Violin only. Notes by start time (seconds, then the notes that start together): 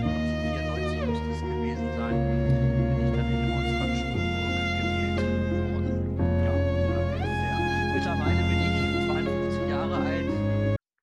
0.05 D#5
1.08 A#4
1.77 C5
2.12 C#5
3.14 F5
4.17 F5
5.18 C5
6.19 C#5
7.23 G#5
8.24 F5
9.26 C#5
9.94 C5
10.27 C#5